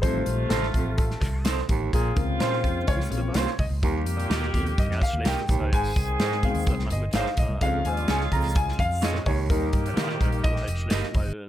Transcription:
<<
  \new Staff \with { instrumentName = "Grand piano" } { \time 4/4 \key ees \mixolydian \tempo 4 = 127 c''4 a'4 a'4 r4 | aes'8 bes'8 c''4 des''4. ees''8 | r2 ees''8 f''8 g''4 | aes''4. f''8 r8 ees''8 f''8 ees''8 |
f''8 aes''8 aes''8 bes''8 aes''8 f''8 ees''8 des''8 | bes'4. r8 ees''2 | }
  \new Staff \with { instrumentName = "Grand piano" } { \clef bass \time 4/4 \key ees \mixolydian <ees g a>4. r2 r8 | r8 <c des bes>2 <des bes c'>8 r4 | <ees g bes>4. r2 r8 | r4. <ees aes c'>8 r2 |
<f aes des'>4. r2 r8 | <g bes ees'>8 r4 <g bes ees'>8 r2 | }
  \new Staff \with { instrumentName = "Clean electric guitar" } { \time 4/4 \key ees \mixolydian r4 <c' ees' a' c''>8 r4. <c' ees' a' c''>8 r8 | r4 <bes des' f' c''>8 r4. <bes des' f' c''>8 r8 | r4 <ees' g' bes' ees''>8 r4. <ees' g' bes' ees''>8 r8 | r4 <ees' aes' c'' ees''>8 r4. <ees' aes' c'' ees''>8 r8 |
r4 <des' f' aes' des''>8 r4. <des' f' aes' des''>8 r8 | r4 <ees' g' bes' ees''>8 r4. <ees' g' bes' ees''>8 r8 | }
  \new Staff \with { instrumentName = "Horn section" } { \time 4/4 \key ees \mixolydian <c a f'>2.~ <c a f'>8 r8 | <des c' f'>2.~ <des c' f'>8 r8 | <ees bes g'>2.~ <ees bes g'>8 r8 | <ees c' aes'>2.~ <ees c' aes'>8 r8 |
<des aes f'>2.~ <des aes f'>8 r8 | <ees bes g'>2.~ <ees bes g'>8 r8 | }
  \new Staff \with { instrumentName = "Baritone saxophone" } { \clef bass \time 4/4 \key ees \mixolydian f,8 r4 f,8 r4. ees,8 | bes,8 r2. r8 | ees,8 r4 f,8 r4. ees,8 | aes,8 r2. r8 |
f,8 r4 f,8 r4. ees,8 | ees,8 r2. r8 | }
  \new Staff \with { instrumentName = "Fingered electric bass" } { \clef bass \time 4/4 \key ees \mixolydian a,,8 bes,,8 a,,8 a,,4 c,4 a,,8 | bes,,8 des,8 bes,8 f,8 des,8 bes,,8 c,16 r16 c,16 des,16 | ees,8 f,8 ees,8 ees,8 g,16 f,16 r16 ees,16 c,16 r16 bes,,16 des,16 | aes,,8 c,8 aes,8. ees,16 c,8 g,,8 aes,,16 r16 bes,,16 c,16 |
des,8 ees,8 des,8 des,4 f,4 des,8 | ees,8 g,8 ees8 bes,,8 bes,,8 f,,8 g,,16 r16 f,,16 g,,16 | }
  \new DrumStaff \with { instrumentName = "Drums" } \drummode { \time 4/4 <hh bd>8 hh8 <hh sn>16 sn16 <hh bd>8 <hh bd>16 sn16 <hh bd>8 <hh sn>16 sn16 <hh bd>8 | <hh bd>8 <hh bd>8 <hh sn>16 sn16 <hh bd>8 <hh bd>16 sn16 hh8 <hh sn>16 sn16 <hho bd>8 | <hh bd>8 hh16 hh16 <hh sn>16 sn16 <hh bd>16 hh16 <hh bd>16 sn16 <hh bd>8 <hh sn>16 sn16 <hh bd>8 | <hh bd>8 <hh bd>8 <hh sn>16 sn16 <hh bd>16 hh16 <hh bd>16 sn16 hh8 <hh sn>16 sn16 <hh bd>8 |
<hh bd>8 hh16 hh16 <hh sn>16 sn16 <hh bd>16 hh16 <hh bd>16 sn16 <hh bd>8 <hh sn>16 sn16 <hho bd>8 | <hh bd>8 <hh bd>16 hh16 <hh sn>16 sn16 <hh bd>16 hh16 <hh bd>16 sn16 hh8 <hh sn>16 sn16 <hho bd>8 | }
>>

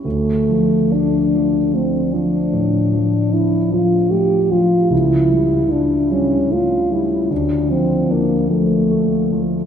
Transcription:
<<
  \new Staff \with { instrumentName = "French horn" } { \time 12/8 \key d \minor \tempo 4. = 50 a4 d'4 c'8 d'4. e'8 f'8 g'8 f'8 | e'4 d'8 cis'8 f'8 e'8 d'8 c'8 bes8 a4 r8 | }
  \new Staff \with { instrumentName = "Grand piano" } { \clef bass \time 12/8 \key d \minor d,8 f8 d'8 f8 a8 f8 a,8 f8 d'8 f8 a8 f8 | cis,8 g8 e'8 g8 a8 g8 d,8 f8 d'8 f8 a8 f8 | }
>>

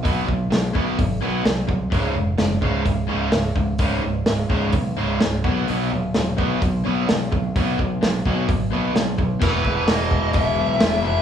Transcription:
<<
  \new Staff \with { instrumentName = "Lead electric guitar" } { \time 4/4 \key ces \lydian \tempo 4 = 128 r1 | r1 | r1 | r1 |
r1 | b'4 ees''4 e''4. e''8 | }
  \new Staff \with { instrumentName = "Distorted electric guitar" } { \clef bass \time 4/4 \key ces \lydian <ces ges ces'>8 <ces ges>8 <ces ges>8 <ces ges ces'>8 <ces ges>8 <ces ges ces'>8 <ces ges>8 <ces ges>8 | <des, aes, des>8 <des, aes,>8 <des, aes,>8 <des, aes, des>8 <des, aes,>8 <des, aes, des>8 <des, aes,>8 <des, aes,>8 | <des, aes, des>8 <des, aes,>8 <des, aes,>8 <des, aes, des>8 <des, aes,>8 <des, aes, des>8 <des, aes,>8 <ces ges ces'>8 | <ces ges ces'>8 <ces ges>8 <ces ges>8 <ces ges ces'>8 <ces ges>8 <ces ges ces'>8 <ces ges>8 <ces ges>8 |
<ces ges ces'>8 <ces ges>8 <ces ges>8 <ces ges ces'>8 <ces ges>8 <ces ges ces'>8 <ces ges>8 <ces ges>8 | <e, b, e>1 | }
  \new Staff \with { instrumentName = "Overdriven electric guitar" } { \clef bass \time 4/4 \key ces \lydian <ces ges ces'>8 <ces ges>8 <ces ges>8 <ces ges ces'>8 <ces ges>8 <ces ges ces'>8 <ces ges>8 <ces ges>8 | <des, aes, des>8 <des, aes,>8 <des, aes,>8 <des, aes, des>8 <des, aes,>8 <des, aes, des>8 <des, aes,>8 <des, aes,>8 | <des, aes, des>8 <des, aes,>8 <des, aes,>8 <des, aes, des>8 <des, aes,>8 <des, aes, des>8 <des, aes,>8 <ces ges ces'>8 | <ces ges ces'>8 <ces ges>8 <ces ges>8 <ces ges ces'>8 <ces ges>8 <ces ges ces'>8 <ces ges>8 <ces ges>8 |
<ces ges ces'>8 <ces ges>8 <ces ges>8 <ces ges ces'>8 <ces ges>8 <ces ges ces'>8 <ces ges>8 <ces ges>8 | <e, b, e gis b e'>2.~ <e, b, e gis b e'>8 <e, b, e gis b e'>8 | }
  \new Staff \with { instrumentName = "Fingered electric bass" } { \clef bass \time 4/4 \key ces \lydian ces,8 ces,8 ces,8 ces,8 aes,,8 ces,8 c,4 | des,,8 f,,8 ges,,8 des,,8 des,,8 des,,8 des,,8 des,,8 | des,,8 des,,8 des,,8 des,,8 ces,8 des,,8 des,,8 ces,8 | ces,8 ees,,8 ees,,8 ces,8 ces,8 ces,8 ces,8 ces,8 |
ces,8 ces,8 ces,8 ces,8 aes,,8 ces,8 ces,4 | e,,8 e,,8 e,,8 e,,8 e,,8 b,,8 e,,8 f,,8 | }
  \new DrumStaff \with { instrumentName = "Drums" } \drummode { \time 4/4 <hho bd>8 bd8 <hho sn>8 bd8 <hho bd>4 <hho sn>8 bd8 | <hho bd>4 <hho sn>8 bd8 <hho bd>4 <hho sn>8 bd8 | <hho bd>4 <hho sn>8 bd8 <hho bd>4 <hho sn>8 bd8 | hho4 <hho sn>8 bd8 <hho bd>4 <hho sn>8 bd8 |
<hho bd>8 bd8 <hho sn>8 bd8 <hho bd>4 <hho sn>8 bd8 | <cymc bd>8 bd8 <hho sn>8 bd8 <hho bd>4 <hho sn>4 | }
>>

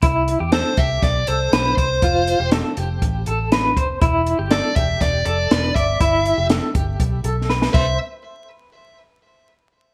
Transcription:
<<
  \new Staff \with { instrumentName = "Lead electric guitar" } { \time 4/4 \key c \major \tempo 4 = 121 r4 c''8 e''8 d''8 c''4 c''8~ | c''4 r2. | r4 d''8 e''8 d''8 d''4 e''8~ | e''4 r2 r8 e''8 |
r1 | }
  \new Staff \with { instrumentName = "Clean electric guitar" } { \time 4/4 \key c \major e'8. g'16 a'8 g'4 a'8 b'8 c''8 | f'8. g'16 a'8 g'4 a'8 b'8 c''8 | e'8. g'16 a'8 g'4 a'8 b'8 d''8 | e'8. g'16 a'8 g'4 a'8 b'8 c''8 |
r1 | }
  \new Staff \with { instrumentName = "Fingered electric bass" } { \clef bass \time 4/4 \key c \major c,8. e,8 r16 c,8 b,,8 c,8 b,,8 c,8 | f,,8. e,,8 r16 f,,8 a,,8 a,,4 f,,8 | e,,8. g,,8 r16 e,,8 e,,8 f,,8 e,,8 g,,8 | g,,8. f,,8 r16 g,,8 b,,8 b,,4 c,8 |
r1 | }
  \new DrumStaff \with { instrumentName = "Drums" } \drummode { \time 4/4 <hh bd>8 hh8 <hh sn>8 <hh bd>8 <hh bd sn>8 hh8 <hh sn>8 <hh bd>8 | <hh bd>8 hh8 <hh sn>8 hh8 <hh bd>8 hh8 <hh sn>8 <hh bd>8 | <hh bd>8 hh8 <hh sn>8 <hh bd>8 <hh bd sn>8 hh8 <hh sn>8 <hh bd>8 | <hh bd>8 hh8 <hh sn>8 <hh bd>8 <hh bd>8 hh8 sn16 sn16 <cymc bd>8 |
r4 r4 r4 r4 | }
>>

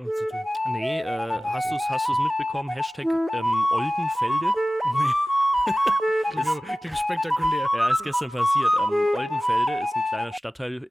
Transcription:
\new Staff \with { instrumentName = "Flute" } { \time 6/8 \key a \major \tempo 4. = 81 a'8 fis''16 gis''16 a''8 e''8 fis''16 gis''16 a''16 gis''16 | fis''8 gis''16 a''16 b''8 a''8 gis''16 fis''16 a''8 | e'8 a''16 b''16 cis'''8 gis''8 a''16 b''16 cis'''16 b''16 | a'8 b''16 cis'''16 d'''8 cis'''8 b''16 a''16 cis'''8 |
\key gis \phrygian a'8 gis''16 a''16 b''8 fis''8 gis''8 a''16 b''16 | b''8 cis'''16 dis'''16 e'''8 b''8 cis'''8 dis'''16 b''16 | gis'8 gis''16 a''16 b''8 fis''16 gis''16 a''8 gis''16 fis''16 | }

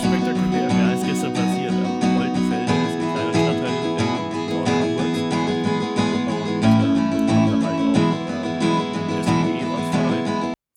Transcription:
\new Staff \with { instrumentName = "Steel-string acoustic guitar" } { \time 4/4 \key e \major \tempo 4 = 182 <b, fis b dis' fis'>8 <b dis' fis'>8 <fis b dis' fis'>8 <b dis' fis'>8 <b, fis b dis' fis'>8 <b dis' fis'>8 <fis b dis' fis'>8 <b dis' fis'>8 | <b, fis b dis' fis'>8 <b dis' fis'>8 <fis b dis' fis'>8 <b dis' fis'>8 <b, fis b dis' fis'>8 <b dis' fis'>8 <fis b dis' fis'>8 <b dis' fis'>8 | <e, b, e b e' gis'>8 <e b e' gis'>8 <e b e' gis'>8 <e b e' gis'>8 <e, b, e b e' gis'>8 <e b e' gis'>8 <e b e' gis'>8 <e b e' gis'>8 | <e, b, e b e' gis'>8 <e b e' gis'>8 <e b e' gis'>8 <e b e' gis'>8 <e, b, e b e' gis'>8 <e b e' gis'>8 <e b e' gis'>8 <e b e' gis'>8 |
<e, b, e gis b gis'>8 <e gis b gis'>8 <e gis b gis'>8 <e gis b gis'>8 <e, b, e gis b gis'>8 <e gis b gis'>8 <e gis b gis'>8 <e gis b gis'>8 | <a, e a cis' e'>8 <a cis' e'>8 <e a cis' e'>8 <a cis' e'>8 <a, e a cis' e'>8 <a cis' e'>8 <e a cis' e'>8 <a cis' e'>8 | <e, b, e gis b e'>8 <e gis b>8 <e gis b e'>8 <e gis b e'>8 <e, b, e gis b e'>8 <e gis b e'>8 <e gis b e'>8 <e gis b e'>8 | <e, b, e gis b e'>8 <e gis b e'>8 <e gis b e'>8 <e gis b e'>8 <e, b, e gis b e'>8 <e gis b e'>8 <e gis b e'>8 <e gis b e'>8 | }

